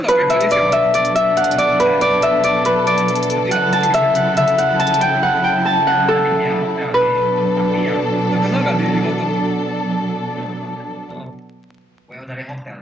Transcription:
0.08 B2 F#3 D4 A4 B4, closed hi-hat
0.30 E5, closed hi-hat
0.41 closed hi-hat
0.51 D5, closed hi-hat
0.72 E5, closed hi-hat
0.94 D5, closed hi-hat
1.05 closed hi-hat
1.15 E5, closed hi-hat
1.37 F#5, closed hi-hat
1.44 closed hi-hat
1.51 closed hi-hat
1.58 D5, closed hi-hat
1.80 B4, closed hi-hat
2.01 D5, closed hi-hat
2.22 E5, closed hi-hat
2.44 D5, closed hi-hat
2.65 B4, closed hi-hat
2.87 D5, closed hi-hat
2.98 closed hi-hat
3.08 closed hi-hat
3.16 closed hi-hat
3.23 closed hi-hat
3.30 closed hi-hat
3.51 C#3 E4 F#5, closed hi-hat
3.73 A5, closed hi-hat
3.83 closed hi-hat
3.94 E5, closed hi-hat
4.15 F#5, closed hi-hat
4.37 E5, closed hi-hat
4.48 closed hi-hat
4.58 F#5, closed hi-hat
4.80 A5, closed hi-hat
4.87 closed hi-hat
4.94 closed hi-hat
5.01 G5, closed hi-hat
5.23 F#5
5.44 G5
5.65 A5
5.87 F#5
6.08 A4
6.94 B2 F#3 D4 A4 B4

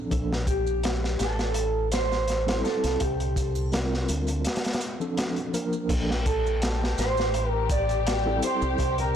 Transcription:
0.10 A#1 F3 A#3 D4 A4, kick, closed hi-hat, maracas
0.33 snare
0.47 G4, kick, closed hi-hat, maracas
0.67 maracas
0.83 snare, closed hi-hat, maracas
1.04 snare
1.19 A1 A4, snare, closed hi-hat, maracas
1.39 snare, maracas
1.54 closed hi-hat, maracas
1.92 C5, snare, closed hi-hat, maracas
2.12 snare, maracas
2.28 snare, closed hi-hat, maracas
2.46 G3 C4 E4 A4, snare, closed hi-hat
2.64 A4, snare, maracas
2.84 C2, snare, closed hi-hat, maracas
3.00 C2 G4, kick, closed hi-hat, maracas
3.20 closed hi-hat
3.36 kick, closed hi-hat, maracas
3.55 triangle, maracas
3.72 G3 C4 F4 A#4, snare, closed hi-hat, maracas
3.94 snare
4.09 D2, closed hi-hat, maracas
4.27 closed hi-hat, maracas
4.45 snare, closed hi-hat, maracas
4.56 snare, closed hi-hat
4.64 snare, closed hi-hat
4.73 snare, closed hi-hat
4.81 closed hi-hat, maracas
5.00 F3 C4 D4 A4, maracas
5.17 snare, closed hi-hat, maracas
5.36 closed hi-hat
5.53 F3 A#3 D4 A#4, closed hi-hat, maracas
5.73 maracas
5.89 A#1 F3 A#3 D4 G4 A4, kick, closed hi-hat, crash, maracas
6.11 snare
6.26 A4, kick, closed hi-hat, maracas
6.46 maracas
6.62 snare, closed hi-hat, maracas
6.84 snare
6.98 A1 C5, snare, closed hi-hat, maracas
7.17 snare, maracas
7.34 closed hi-hat, maracas
7.49 A#4
7.70 D5, kick, closed hi-hat, maracas
7.89 closed hi-hat, maracas
8.07 snare, closed hi-hat, maracas
8.26 G3 C4 E4 A4
8.42 C5, closed hi-hat, maracas
8.62 C2, maracas
8.78 C2, kick, closed hi-hat, maracas
8.98 A#4, closed hi-hat

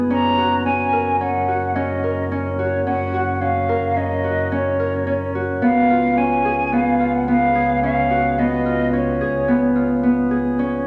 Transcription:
Already playing: B3 D#4 G#4
0.10 F#1 C#4 A#5
0.38 F#4
0.65 C#4 G#5
0.93 A#4
1.20 C#4 F#5
1.48 F#4
1.74 C#4 D#5
2.04 A#4
2.32 C#4
2.57 F#4 C#5
2.85 C#4 F#5
3.14 F#4
3.33 F#5
3.40 C#4 F5
3.69 A#4
3.96 C#4 D#5
4.24 F#4
4.51 C#4 C#5
4.80 A#4
5.07 C#4
5.35 F#4
5.61 C#2 B3 F5
5.90 F4
6.17 C#4 G#5
6.45 G#4
6.72 B3 F5
7.00 F4
7.15 F#5
7.28 B3 F5
7.55 G#4
7.83 C#4 F5
8.10 F#4
8.38 B3 D#5
8.66 F4
8.93 C#4 C#5
9.21 G#4
9.48 B3
9.76 F4
10.03 B3
10.31 G#4
10.59 C#4

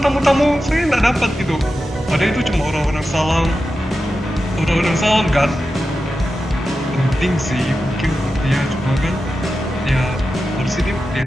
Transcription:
Already playing: B0 F#4 B4
0.22 D1, snare, open hi-hat
0.53 B0 D#3 F#3 B3
0.68 kick, open hi-hat
1.00 D1, kick
1.15 snare, open hi-hat
1.46 B0
1.61 B0 D#3 F#3 B3 F#4, kick, open hi-hat
1.78 A4
1.92 D1 B4
2.07 snare, open hi-hat
2.25 A4
2.39 B0 D#3 F#3 B3 B4
2.53 D1, kick, open hi-hat
2.84 F#1, kick
3.01 snare
3.31 mid tom
3.38 floor tom
3.43 B0 B1 F#2 D#4 F#4 B4, kick, open hi-hat
3.76 D#1 B1 F#2 D#4 F#4 C#5
3.90 F#1 B1 G#2 D#4 F#4 A#4, snare, open hi-hat
4.20 G#1 B1 G#2 D#4 F#4 B4
4.35 G#1 B1 F#2 D#4 F#4 B4, kick, open hi-hat
4.67 F#1 B1 F#2 D#4 F#4 B4, kick
4.82 D#1 B1 G#2 D#4 F#4 C#5, snare, open hi-hat
5.11 B1 G#2 D#4 F#4 B4
5.27 E1 E2 B2 E4 G#4 B4, kick, open hi-hat
5.59 E2 B2 E4 G#4 B4
5.73 G#1 E2 C#3 E4 G#4 B4, snare, open hi-hat
6.03 E2 C#3 E4 G#4 B4
6.18 B1 E2 B2 E4 G#4 B4, kick, open hi-hat
6.50 E2 B2 E4 G#4 B4, kick
6.63 E2 C#3 E4 G#4 B4, snare, open hi-hat
6.67 C#2
6.96 A#1 E2 C#3 E4 G#4 B4
7.09 B0 B1 F#2 D#4 F#4 B4, kick, open hi-hat
7.40 D#1 B1 D#4 F#4 B4
7.44 F#2
7.56 F#1 B1 G#2 D#4 F#4 B4, snare, open hi-hat
7.88 G#1 B1 G#2 D#4 F#4 B4
8.01 G#1 B1 F#2 D#4 F#4 B4, kick, open hi-hat
8.33 F#1 B1 F#2 D#4 F#4 B4, kick
8.50 D#1 B1 G#2 D#4 F#4 B4, snare, open hi-hat
8.81 B1 G#2 D#4 F#4 B4
8.95 B0 B1 F#2 D#4 F#4 A#4, kick, open hi-hat
9.25 B1 F#2 D#4 F#4 B4
9.40 B1 G#2 D#4 F#4 G#4, snare, open hi-hat
9.44 D#1
9.71 B1 G#2 D#4 F#4 B4
9.86 F#1 B1 F#2 D#4 F#4 B4, kick, open hi-hat
10.17 B1 F#2 D#4 F#4 B4 D#5, kick
10.31 B1 G#2 D#4 F#4 B4 F#5, snare, open hi-hat
10.35 G#1
10.63 B1 G#2 D#4 F#4 B4 G#5
10.79 E1 E2 B2 E4 G#4 B4, kick, open hi-hat
11.10 G#1 E2 B2 E4 G#4 B4

